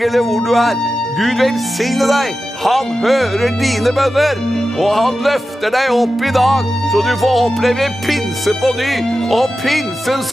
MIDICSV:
0, 0, Header, 1, 3, 480
1, 0, Start_track
1, 0, Tempo, 788436
1, 22, Time_signature, 4, 2, 24, 8
1, 2421, Tempo, 758534
1, 6421, End_track
2, 0, Start_track
2, 0, Title_t, "Violin"
2, 0, Program_c, 0, 40
2, 26, Note_on_c, 0, 82, 70
2, 750, Note_on_c, 0, 81, 59
2, 759, Note_off_c, 0, 82, 0
2, 990, Note_on_c, 0, 79, 65
2, 999, Note_off_c, 0, 81, 0
2, 1707, Note_on_c, 0, 77, 54
2, 1716, Note_off_c, 0, 79, 0
2, 1943, Note_off_c, 0, 77, 0
2, 1947, Note_on_c, 0, 76, 62
2, 2424, Note_on_c, 0, 74, 62
2, 2434, Note_off_c, 0, 76, 0
2, 3621, Note_off_c, 0, 74, 0
2, 3857, Note_on_c, 0, 82, 72
2, 4579, Note_on_c, 0, 81, 65
2, 4589, Note_off_c, 0, 82, 0
2, 4813, Note_off_c, 0, 81, 0
2, 4817, Note_on_c, 0, 79, 75
2, 5532, Note_off_c, 0, 79, 0
2, 5540, Note_on_c, 0, 77, 65
2, 5781, Note_on_c, 0, 76, 73
2, 5790, Note_off_c, 0, 77, 0
2, 6257, Note_on_c, 0, 72, 69
2, 6266, Note_off_c, 0, 76, 0
2, 6421, Note_off_c, 0, 72, 0
2, 6421, End_track
3, 0, Start_track
3, 0, Title_t, "Nylon-string guitar"
3, 0, Program_c, 1, 24
3, 22, Note_on_c, 1, 46, 44
3, 150, Note_on_c, 1, 58, 35
3, 270, Note_on_c, 1, 70, 34
3, 343, Note_off_c, 1, 58, 0
3, 396, Note_on_c, 1, 62, 33
3, 462, Note_off_c, 1, 70, 0
3, 517, Note_on_c, 1, 74, 37
3, 585, Note_off_c, 1, 62, 0
3, 637, Note_on_c, 1, 70, 35
3, 706, Note_off_c, 1, 74, 0
3, 758, Note_on_c, 1, 58, 36
3, 826, Note_off_c, 1, 70, 0
3, 875, Note_on_c, 1, 62, 36
3, 947, Note_off_c, 1, 58, 0
3, 967, Note_off_c, 1, 46, 0
3, 1000, Note_on_c, 1, 53, 35
3, 1065, Note_off_c, 1, 62, 0
3, 1115, Note_on_c, 1, 58, 35
3, 1187, Note_off_c, 1, 53, 0
3, 1234, Note_on_c, 1, 70, 39
3, 1303, Note_off_c, 1, 58, 0
3, 1354, Note_on_c, 1, 62, 33
3, 1421, Note_off_c, 1, 70, 0
3, 1474, Note_on_c, 1, 74, 39
3, 1541, Note_off_c, 1, 62, 0
3, 1587, Note_on_c, 1, 70, 36
3, 1661, Note_off_c, 1, 74, 0
3, 1704, Note_on_c, 1, 58, 35
3, 1778, Note_off_c, 1, 70, 0
3, 1828, Note_on_c, 1, 62, 35
3, 1897, Note_off_c, 1, 58, 0
3, 1946, Note_off_c, 1, 62, 0
3, 1947, Note_on_c, 1, 43, 43
3, 2062, Note_on_c, 1, 58, 38
3, 2178, Note_on_c, 1, 70, 36
3, 2254, Note_off_c, 1, 58, 0
3, 2302, Note_on_c, 1, 62, 35
3, 2371, Note_off_c, 1, 70, 0
3, 2421, Note_on_c, 1, 74, 39
3, 2494, Note_off_c, 1, 62, 0
3, 2547, Note_on_c, 1, 70, 35
3, 2615, Note_off_c, 1, 74, 0
3, 2664, Note_on_c, 1, 58, 34
3, 2737, Note_off_c, 1, 70, 0
3, 2777, Note_on_c, 1, 62, 37
3, 2854, Note_off_c, 1, 58, 0
3, 2877, Note_off_c, 1, 43, 0
3, 2897, Note_on_c, 1, 50, 37
3, 2969, Note_off_c, 1, 62, 0
3, 3013, Note_off_c, 1, 50, 0
3, 3016, Note_on_c, 1, 58, 35
3, 3140, Note_on_c, 1, 70, 38
3, 3207, Note_off_c, 1, 58, 0
3, 3256, Note_on_c, 1, 62, 36
3, 3330, Note_off_c, 1, 70, 0
3, 3376, Note_on_c, 1, 74, 41
3, 3449, Note_off_c, 1, 62, 0
3, 3497, Note_on_c, 1, 70, 39
3, 3570, Note_off_c, 1, 74, 0
3, 3620, Note_on_c, 1, 58, 37
3, 3691, Note_off_c, 1, 70, 0
3, 3740, Note_on_c, 1, 62, 37
3, 3814, Note_off_c, 1, 58, 0
3, 3860, Note_on_c, 1, 43, 50
3, 3862, Note_off_c, 1, 62, 0
3, 3983, Note_on_c, 1, 58, 39
3, 4105, Note_on_c, 1, 70, 39
3, 4177, Note_off_c, 1, 58, 0
3, 4224, Note_on_c, 1, 62, 38
3, 4297, Note_off_c, 1, 70, 0
3, 4337, Note_on_c, 1, 74, 44
3, 4415, Note_off_c, 1, 62, 0
3, 4463, Note_on_c, 1, 70, 38
3, 4531, Note_off_c, 1, 74, 0
3, 4582, Note_on_c, 1, 58, 38
3, 4654, Note_off_c, 1, 70, 0
3, 4706, Note_on_c, 1, 62, 37
3, 4774, Note_off_c, 1, 58, 0
3, 4796, Note_off_c, 1, 43, 0
3, 4824, Note_off_c, 1, 62, 0
3, 4828, Note_on_c, 1, 43, 51
3, 4952, Note_on_c, 1, 58, 39
3, 5071, Note_on_c, 1, 70, 41
3, 5142, Note_off_c, 1, 58, 0
3, 5189, Note_on_c, 1, 64, 39
3, 5262, Note_off_c, 1, 70, 0
3, 5316, Note_on_c, 1, 76, 43
3, 5382, Note_off_c, 1, 64, 0
3, 5440, Note_on_c, 1, 70, 39
3, 5505, Note_off_c, 1, 76, 0
3, 5555, Note_on_c, 1, 58, 38
3, 5626, Note_off_c, 1, 70, 0
3, 5675, Note_on_c, 1, 64, 39
3, 5742, Note_off_c, 1, 58, 0
3, 5764, Note_off_c, 1, 43, 0
3, 5790, Note_off_c, 1, 64, 0
3, 5791, Note_on_c, 1, 45, 52
3, 5914, Note_on_c, 1, 60, 41
3, 6029, Note_on_c, 1, 72, 38
3, 6098, Note_off_c, 1, 60, 0
3, 6149, Note_on_c, 1, 64, 41
3, 6216, Note_off_c, 1, 72, 0
3, 6265, Note_on_c, 1, 60, 44
3, 6336, Note_off_c, 1, 64, 0
3, 6383, Note_on_c, 1, 72, 42
3, 6421, Note_off_c, 1, 45, 0
3, 6421, Note_off_c, 1, 60, 0
3, 6421, Note_off_c, 1, 72, 0
3, 6421, End_track
0, 0, End_of_file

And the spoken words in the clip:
eller hvor du er. Gud velsigne deg! Han hører dine bønner! Og han løfter deg opp i dag, så du får oppleve pinse på ny. Og pinsens